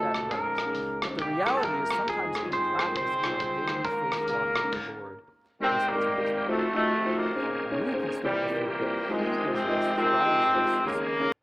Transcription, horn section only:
0.00 0.27 A3 medium
0.00 0.28 C4 medium
0.00 0.27 D#4 medium
0.00 0.27 A4 medium
0.31 1.03 A#3 medium
0.31 1.15 C#4 medium
0.31 1.15 D#4 medium
0.31 1.03 A#4 medium
1.18 1.44 G3 medium
1.18 1.64 A#3 medium
1.18 1.64 E4 medium
1.18 1.44 G4 medium
1.46 1.63 G#3 medium
1.46 1.63 G#4 medium
1.64 2.08 A#3 medium
1.64 2.05 E4 medium
1.64 2.05 G4 medium
1.64 2.08 A#4 medium
2.08 2.51 G#3 medium
2.08 2.52 C4 medium
2.08 2.52 D#4 medium
2.08 2.51 G#4 medium
2.52 2.95 C4 medium
2.52 2.95 D#4 medium
2.52 2.95 G#4 medium
2.52 2.95 C5 loud
2.96 3.80 C4 medium
2.96 3.80 D#4 medium
2.96 3.80 G#4 medium
2.96 3.80 C5 loud
3.84 5.17 A#3 medium
3.84 5.13 C#4 medium
3.84 5.17 A#4 medium
5.60 5.87 C3 loud
5.60 5.86 D#3 medium
5.60 5.86 G3 medium
5.60 5.87 C4 loud
5.87 6.44 D#3 medium
5.87 6.44 G3 medium
5.87 6.48 A#3 loud
6.48 6.74 C3 medium
6.48 6.73 D#3 medium
6.48 6.73 A3 loud
6.75 7.32 C3 medium
6.75 7.16 D#3 medium
6.75 7.16 A3 loud
7.17 8.02 C#3 medium
7.17 8.02 D#3 medium
7.17 8.02 A#3 medium
8.23 9.06 A#2 medium
8.23 8.65 E3 medium
8.23 8.65 G3 loud
8.66 9.07 E3 medium
8.66 9.07 G3 medium
8.66 9.11 A#3 loud
9.10 9.54 C3 medium
9.10 9.53 D#3 medium
9.10 9.53 G#3 loud
9.54 9.97 C3 loud
9.54 9.97 D#3 medium
9.54 9.97 G#3 medium
9.54 9.97 C4 loud
9.98 10.81 C3 loud
9.98 10.81 D#3 medium
9.98 10.82 G#3 medium
9.98 10.81 C4 loud
10.85 11.32 C#3 medium
10.85 11.32 A#3 loud

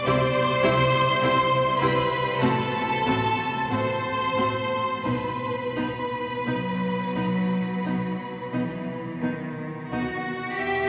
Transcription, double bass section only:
0.05 0.13 C2 medium
0.63 0.71 C2 medium
1.22 1.30 C2 medium
1.81 1.89 C2 medium
2.42 2.50 A1 medium
3.05 3.13 A1 medium
3.70 3.78 A1 medium
4.36 4.44 A1 medium
5.04 5.12 B1 medium
5.76 5.84 B1 soft
6.46 6.54 B1 medium
7.15 7.23 B1 medium
7.84 7.92 B1 medium
8.53 8.61 B1 medium
9.21 9.29 B1 soft
9.91 9.99 B1 medium
10.57 10.88 E2 medium

